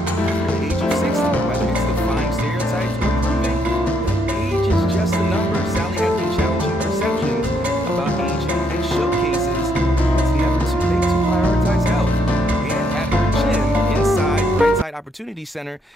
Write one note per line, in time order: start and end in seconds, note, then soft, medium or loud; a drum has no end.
0.00 0.64 F2 loud
0.06 high bongo medium
0.06 high conga soft
0.06 high timbale medium
0.06 long guiro medium
0.06 maracas loud
0.17 0.62 G3 loud
0.17 0.62 A3 medium
0.17 0.62 E4 loud
0.28 high conga soft
0.28 high timbale medium
0.28 claves medium
0.28 maracas soft
0.48 high bongo medium
0.48 high conga loud
0.48 low timbale medium
0.48 short guiro medium
0.48 maracas soft
0.70 1.30 F2 loud
0.70 1.15 C4 loud
0.70 high bongo soft
0.70 high conga soft
0.70 high timbale medium
0.70 short guiro medium
0.70 maracas medium
0.81 0.91 G3 medium
0.81 0.92 A3 medium
0.81 0.92 E4 loud
0.90 high bongo medium
0.90 high conga soft
0.90 high timbale medium
0.90 long guiro medium
0.90 claves medium
0.90 maracas medium
1.01 1.17 G3 medium
1.01 1.17 A3 medium
1.01 1.17 D#4 medium
1.01 high timbale medium
1.12 1.36 D4 loud
1.12 high bongo soft
1.12 high conga soft
1.12 maracas soft
1.19 high timbale medium
1.23 1.67 G3 medium
1.23 1.67 A3 medium
1.23 1.67 F4 medium
1.32 2.33 A#1 loud
1.32 1.98 C4 medium
1.32 high bongo medium
1.32 low bongo medium
1.32 high conga medium
1.32 short guiro medium
1.32 maracas soft
1.54 high bongo soft
1.54 short guiro medium
1.54 maracas medium
1.61 low timbale loud
1.75 1.90 A3 medium
1.75 1.91 C4 medium
1.75 1.91 D4 medium
1.75 cowbell loud
1.75 high conga soft
1.75 low agogo medium
1.75 long guiro medium
1.75 claves medium
1.75 maracas loud
1.96 2.12 A3 medium
1.96 2.12 C4 medium
1.96 2.22 E4 loud
1.96 2.12 F4 medium
1.96 cowbell medium
1.96 high conga soft
1.96 maracas soft
2.17 2.48 A3 medium
2.17 2.48 C4 medium
2.17 2.48 D4 medium
2.17 2.40 D4 medium
2.17 cowbell medium
2.17 high conga loud
2.17 low timbale medium
2.17 low agogo medium
2.17 short guiro medium
2.17 maracas soft
2.38 2.98 A#2 loud
2.38 cowbell medium
2.38 high conga soft
2.38 low conga medium
2.38 low agogo medium
2.38 short guiro medium
2.38 claves medium
2.38 maracas medium
2.60 2.90 A3 medium
2.60 2.90 C4 medium
2.60 2.90 D4 medium
2.60 cowbell loud
2.60 high conga soft
2.60 low conga medium
2.60 long guiro medium
2.60 maracas medium
2.80 cowbell medium
2.80 high conga soft
2.80 low agogo medium
2.80 maracas soft
3.01 4.01 C2 loud
3.01 3.17 A3 medium
3.01 3.17 C4 medium
3.01 3.18 D4 loud
3.01 cowbell medium
3.01 high conga medium
3.01 low timbale medium
3.01 low agogo loud
3.01 short guiro medium
3.01 claves medium
3.01 maracas soft
3.23 3.44 A3 medium
3.23 3.45 C4 medium
3.23 3.45 D4 medium
3.23 3.68 E4 loud
3.23 short guiro medium
3.23 maracas medium
3.44 cowbell loud
3.44 high conga soft
3.44 low agogo medium
3.44 long guiro medium
3.44 maracas medium
3.65 4.24 A#3 medium
3.65 4.24 D4 medium
3.65 4.25 E4 medium
3.65 3.90 F4 loud
3.65 high conga soft
3.65 low agogo loud
3.65 claves medium
3.65 maracas soft
3.86 4.50 E4 medium
3.86 cowbell medium
3.86 high conga loud
3.86 low timbale medium
3.86 short guiro medium
3.86 maracas soft
4.07 4.66 G2 medium
4.07 cowbell medium
4.07 high conga soft
4.07 low agogo medium
4.07 short guiro medium
4.07 maracas medium
4.28 cowbell loud
4.28 high conga soft
4.28 low agogo loud
4.28 long guiro medium
4.28 claves medium
4.28 maracas medium
4.49 4.70 G4 loud
4.49 high conga soft
4.49 low agogo medium
4.49 maracas soft
4.70 5.70 F2 loud
4.70 4.78 A#3 medium
4.70 4.78 D4 medium
4.70 4.78 E4 medium
4.70 4.85 E4 loud
4.70 cowbell medium
4.70 high conga medium
4.70 low timbale loud
4.70 short guiro medium
4.70 maracas soft
4.81 5.03 A#3 medium
4.81 5.03 D4 medium
4.81 5.04 E4 medium
4.92 short guiro medium
4.92 maracas medium
5.12 5.28 G3 medium
5.12 5.28 A3 medium
5.12 5.28 E4 loud
5.12 cowbell loud
5.12 high conga soft
5.12 low agogo loud
5.12 long guiro medium
5.12 claves medium
5.12 maracas medium
5.34 5.49 G3 medium
5.34 5.49 A3 medium
5.34 5.49 E4 loud
5.34 cowbell medium
5.34 high conga soft
5.34 maracas soft
5.54 5.84 G3 medium
5.54 5.85 A3 medium
5.54 5.85 D4 medium
5.54 cowbell medium
5.54 high conga loud
5.54 low timbale medium
5.54 low agogo medium
5.54 short guiro medium
5.54 maracas soft
5.75 6.35 F2 medium
5.75 cowbell medium
5.75 high conga soft
5.75 low conga medium
5.75 low agogo loud
5.75 short guiro medium
5.75 claves medium
5.75 maracas medium
5.96 6.26 G3 medium
5.96 6.26 A3 medium
5.96 6.26 E4 medium
5.96 6.20 A4 loud
5.96 cowbell loud
5.96 high conga soft
5.96 long guiro medium
5.96 maracas medium
6.18 6.42 F4 loud
6.18 cowbell medium
6.18 high conga soft
6.18 low agogo medium
6.18 maracas soft
6.38 7.38 E2 medium
6.38 6.54 G3 medium
6.38 6.54 A3 medium
6.38 6.61 C4 medium
6.38 6.54 E4 medium
6.38 cowbell medium
6.38 high conga medium
6.38 low timbale medium
6.38 low agogo loud
6.38 short guiro medium
6.38 claves medium
6.38 maracas soft
6.59 6.81 G3 medium
6.59 6.81 A3 medium
6.59 6.84 A3 medium
6.59 6.81 G4 loud
6.59 high conga medium
6.59 short guiro medium
6.59 maracas medium
6.80 7.03 G3 medium
6.80 cowbell loud
6.80 high conga soft
6.80 low agogo medium
6.80 long guiro medium
6.80 maracas medium
7.01 7.61 G3 medium
7.01 7.26 A3 loud
7.01 7.61 A#3 medium
7.01 7.61 D4 medium
7.01 high conga soft
7.01 low agogo loud
7.01 claves medium
7.01 maracas soft
7.22 7.48 A#3 medium
7.22 cowbell medium
7.22 high conga loud
7.22 low timbale medium
7.22 short guiro medium
7.22 maracas soft
7.43 8.03 A1 loud
7.43 7.69 C4 loud
7.43 cowbell medium
7.43 high conga soft
7.43 low agogo medium
7.43 short guiro medium
7.43 maracas medium
7.64 7.87 C#4 loud
7.64 cowbell loud
7.64 high conga soft
7.64 low agogo loud
7.64 long guiro medium
7.64 claves medium
7.64 maracas medium
7.85 8.00 F3 medium
7.85 high conga soft
7.85 low agogo medium
7.85 maracas soft
8.06 9.06 D2 medium
8.06 8.14 G3 medium
8.06 8.15 C#4 medium
8.06 8.15 F4 medium
8.06 cowbell medium
8.06 high conga medium
8.06 low timbale loud
8.06 short guiro medium
8.06 maracas soft
8.18 8.40 G3 medium
8.18 8.40 C#4 medium
8.18 8.40 F4 medium
8.28 short guiro medium
8.28 maracas medium
8.49 8.64 F3 medium
8.49 8.65 C4 medium
8.49 8.65 E4 medium
8.49 cowbell loud
8.49 high conga soft
8.49 low agogo medium
8.49 long guiro medium
8.49 claves medium
8.49 maracas medium
8.70 8.85 F3 medium
8.70 8.86 C4 medium
8.70 8.86 E4 medium
8.70 cowbell medium
8.70 high conga soft
8.70 maracas soft
8.91 9.21 F3 medium
8.91 9.21 C4 medium
8.91 9.21 D4 medium
8.91 9.51 F4 loud
8.91 cowbell medium
8.91 high conga loud
8.91 low timbale medium
8.91 low agogo medium
8.91 short guiro medium
8.91 maracas soft
9.12 9.71 A1 medium
9.12 cowbell medium
9.12 high conga soft
9.12 low conga medium
9.12 low agogo loud
9.12 short guiro medium
9.12 claves medium
9.12 maracas medium
9.33 9.63 F3 medium
9.33 9.63 C4 medium
9.33 9.63 F4 medium
9.33 cowbell loud
9.33 high conga soft
9.33 long guiro medium
9.33 maracas medium
9.54 9.94 E4 medium
9.54 cowbell medium
9.54 high conga soft
9.54 low agogo medium
9.54 maracas soft
9.75 10.74 C2 loud
9.75 9.90 F3 medium
9.75 9.91 C4 medium
9.75 9.91 E4 medium
9.75 cowbell medium
9.75 high conga medium
9.75 low timbale medium
9.75 low agogo loud
9.75 short guiro medium
9.75 claves medium
9.75 maracas soft
9.97 10.18 F3 medium
9.97 10.18 C4 medium
9.97 10.64 D#4 medium
9.97 10.18 E4 loud
9.97 short guiro medium
9.97 maracas medium
10.18 cowbell loud
10.18 high conga soft
10.18 low agogo medium
10.18 long guiro medium
10.18 maracas loud
10.39 10.98 D#3 medium
10.39 10.98 A#3 medium
10.39 10.98 D4 medium
10.39 low agogo loud
10.39 claves medium
10.39 maracas soft
10.60 11.26 F4 loud
10.60 cowbell medium
10.60 high conga medium
10.60 low timbale medium
10.60 short guiro medium
10.60 maracas soft
10.80 11.39 F2 loud
10.80 cowbell medium
10.80 high conga soft
10.80 low agogo medium
10.80 short guiro medium
10.80 maracas medium
11.02 cowbell loud
11.02 high conga soft
11.02 low agogo loud
11.02 long guiro medium
11.02 claves medium
11.02 maracas medium
11.23 11.67 D#4 loud
11.23 high conga soft
11.23 low agogo medium
11.23 maracas soft
11.43 12.42 A#1 loud
11.43 11.51 F#3 medium
11.43 11.51 A3 medium
11.43 11.52 D#4 medium
11.43 cowbell medium
11.43 high conga medium
11.43 low timbale loud
11.43 short guiro medium
11.43 maracas soft
11.54 11.76 F#3 medium
11.54 11.77 A3 medium
11.54 11.77 D#4 medium
11.65 12.28 D4 loud
11.65 high conga medium
11.65 short guiro medium
11.65 maracas medium
11.86 12.00 A3 medium
11.86 12.01 C4 medium
11.86 12.01 D4 medium
11.86 cowbell loud
11.86 high conga soft
11.86 low agogo loud
11.86 long guiro medium
11.86 claves medium
11.86 maracas loud
12.06 12.21 A3 medium
12.06 12.22 C4 medium
12.06 12.22 D4 medium
12.06 cowbell medium
12.06 high conga soft
12.06 maracas soft
12.27 12.57 A3 medium
12.27 12.57 C4 medium
12.27 12.57 D4 loud
12.27 cowbell medium
12.27 high conga loud
12.27 low timbale medium
12.27 low agogo medium
12.27 short guiro medium
12.27 maracas soft
12.48 13.08 D2 loud
12.48 cowbell medium
12.48 high conga soft
12.48 low conga medium
12.48 low agogo loud
12.48 short guiro medium
12.48 claves medium
12.48 maracas medium
12.69 13.00 A3 medium
12.69 13.00 C4 medium
12.69 13.00 D4 loud
12.69 cowbell loud
12.69 high conga soft
12.69 low conga medium
12.69 long guiro medium
12.69 maracas medium
12.90 cowbell medium
12.90 high conga soft
12.90 low agogo medium
12.90 maracas soft
13.11 14.11 G1 loud
13.11 13.27 A3 loud
13.11 13.27 C4 medium
13.11 13.27 F4 loud
13.11 cowbell medium
13.11 high conga medium
13.11 low timbale loud
13.11 low agogo loud
13.11 short guiro medium
13.11 claves medium
13.11 maracas soft
13.32 13.54 A3 loud
13.32 13.54 C4 medium
13.32 13.56 C#4 loud
13.32 13.54 D4 loud
13.32 short guiro medium
13.32 maracas medium
13.53 13.98 D4 loud
13.53 cowbell loud
13.53 high conga soft
13.53 low agogo medium
13.53 long guiro medium
13.53 maracas medium
13.74 14.34 A3 medium
13.74 14.34 A#3 medium
13.74 14.34 F4 medium
13.74 high conga soft
13.74 low agogo loud
13.74 claves medium
13.74 maracas soft
13.95 14.19 G4 loud
13.95 cowbell medium
13.95 high conga medium
13.95 low timbale medium
13.95 short guiro medium
13.95 maracas soft
14.16 14.76 F#1 loud
14.16 14.40 F4 loud
14.16 cowbell medium
14.16 high conga soft
14.16 low agogo medium
14.16 short guiro medium
14.16 maracas medium
14.38 14.59 F#4 medium
14.38 cowbell loud
14.38 high conga soft
14.38 low agogo loud
14.38 long guiro medium
14.38 claves medium
14.38 maracas medium
14.59 14.73 A#4 loud
14.59 high conga soft
14.59 high timbale medium
14.59 low agogo medium
14.59 maracas soft